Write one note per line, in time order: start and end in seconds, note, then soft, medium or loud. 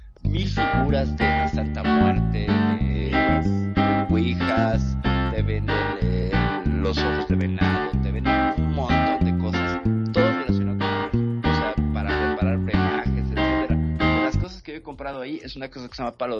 0.25 0.63 G1 medium
0.57 0.79 A#3 medium
0.57 0.79 D4 medium
0.57 0.80 G4 medium
0.73 0.86 A#1 medium
0.89 1.14 D2 medium
1.20 1.47 D2 medium
1.20 1.43 A#3 medium
1.20 1.43 D4 medium
1.20 1.43 G4 medium
1.53 1.91 D2 medium
1.84 2.07 A3 medium
1.84 2.07 D4 medium
1.84 2.08 F#4 medium
2.01 2.13 F#2 medium
2.16 2.42 A1 medium
2.48 2.74 G2 medium
2.48 2.71 A3 medium
2.48 2.71 D4 medium
2.48 2.71 A4 medium
2.81 3.19 C2 medium
3.13 3.35 C4 medium
3.13 3.35 D#4 medium
3.13 3.36 G4 medium
3.29 3.42 D#2 medium
3.45 3.71 G2 medium
3.77 4.02 G2 medium
3.77 3.99 C4 medium
3.77 4.00 D#4 medium
3.77 4.00 G4 medium
4.09 4.48 F2 medium
4.40 4.63 C4 medium
4.40 4.63 F4 medium
4.40 4.63 A4 medium
4.57 4.70 A2 medium
4.73 4.99 C2 medium
5.04 5.31 C2 medium
5.04 5.27 C4 medium
5.04 5.27 F4 medium
5.04 5.28 A4 medium
5.38 5.89 G1 medium
5.68 5.91 D4 medium
5.68 5.91 G4 medium
5.68 5.91 A#4 medium
6.02 6.27 A#1 medium
6.33 6.46 A#1 medium
6.33 6.55 D4 medium
6.33 6.56 G4 medium
6.33 6.56 A4 medium
6.66 7.17 D2 medium
6.97 7.19 D4 medium
6.97 7.20 F#4 medium
6.97 7.20 A4 medium
7.30 7.55 F#2 medium
7.61 7.74 F#2 medium
7.61 7.84 D4 medium
7.61 7.84 F#4 medium
7.61 7.84 A4 medium
7.93 8.44 C2 medium
8.25 8.48 C4 medium
8.25 8.48 D#4 medium
8.25 8.48 G4 medium
8.57 8.83 D#2 medium
8.89 9.02 D#2 medium
8.89 9.12 C4 medium
8.89 9.12 D#4 medium
8.89 9.12 G4 medium
9.21 9.72 F2 loud
9.53 9.76 C4 medium
9.53 9.76 F4 medium
9.53 9.76 A4 medium
9.85 10.11 A2 medium
10.17 10.30 A2 medium
10.17 10.39 C4 medium
10.17 10.40 F4 medium
10.17 10.40 A4 medium
10.49 11.00 G2 loud
10.81 11.03 D4 medium
10.81 11.04 G4 medium
10.81 11.04 A#4 medium
11.13 11.39 A#2 medium
11.44 11.58 D#2 medium
11.44 11.67 D4 medium
11.44 11.67 G4 medium
11.44 11.68 A#4 medium
11.77 12.29 D2 loud
12.09 12.32 D4 medium
12.09 12.32 F#4 medium
12.09 12.32 A4 medium
12.42 12.67 F#2 medium
12.73 12.87 F#2 medium
12.73 12.96 D4 medium
12.73 12.96 F#4 medium
12.73 12.96 A4 medium
13.06 13.57 C2 medium
13.37 13.60 D#4 medium
13.37 13.60 G4 medium
13.37 13.60 C5 medium
13.70 13.96 D#2 medium
14.00 14.15 D#2 medium
14.00 14.24 D#4 medium
14.00 14.24 G4 medium
14.00 14.24 C5 medium
14.34 14.44 G1 loud